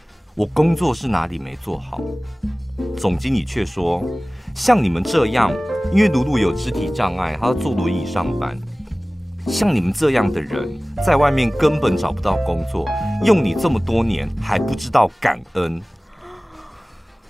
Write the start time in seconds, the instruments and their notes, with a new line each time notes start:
0.37 upright bass C2
0.60 grand piano A#3 D4 E4 A4
1.06 upright bass C2
1.73 upright bass C2
1.97 grand piano A#3 D4 E4 A4
2.43 upright bass C2
2.78 grand piano A#3 C4 F4 A4
3.11 upright bass C2
3.80 upright bass C2
4.01 grand piano C4 E4 F#4 A4
4.47 upright bass C2
5.04 grand piano A#3 D4 E4 A4
5.16 upright bass C2
5.38 grand piano F2 A3 C4 E4 G4
5.49 upright bass F2, grand piano A4 D5
5.69 grand piano A4 C5
5.84 upright bass E2
6.01 grand piano A4 C5
6.18 upright bass C2
6.34 grand piano A4
6.39 grand piano F4
6.53 upright bass A#1
6.64 grand piano A4
6.72 grand piano A#3 D4 G4 A#4
6.76 grand piano D#4
6.86 upright bass C2
7.42 upright bass E2, grand piano A3 C4 D#4 F#4
7.55 upright bass F2
7.77 grand piano A3 C4 D#4 F4
8.24 upright bass A#1, grand piano G3 C4 D4 F4
8.79 muted upright bass stroke
8.91 upright bass F2
9.46 grand piano A3 C4 D#4 G4
9.60 upright bass A1
10.15 grand piano A#3 C4 F4 F#4
10.27 upright bass D2
10.50 grand piano A#3 C4 F4 F#4
10.96 upright bass G1, grand piano D5 F5
11.19 grand piano A#4 D5
11.53 grand piano A4 C5
11.63 upright bass D2, grand piano A#4 D5
11.85 grand piano A#3 C4 F4 A4
12.10 upright bass F2
12.20 upright bass C#2
12.30 upright bass C2, grand piano C5 E5
12.87 grand piano E5 G#5
13.01 upright bass G#1
13.20 grand piano A#3 C4 E4 G#4
13.55 upright bass F#1, grand piano A3 C4 E4 G4
13.68 upright bass F1
14.37 upright bass A1
14.58 grand piano A3 C4 E4 G4
14.71 upright bass D#2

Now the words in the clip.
：“我工作是哪里没做好？”总经理却说：“像你们这样，因为鲁鲁有肢体障碍，他坐轮椅上班。像你们这样的人，在外面根本找不到工作，用你这么多年还不知道感恩。”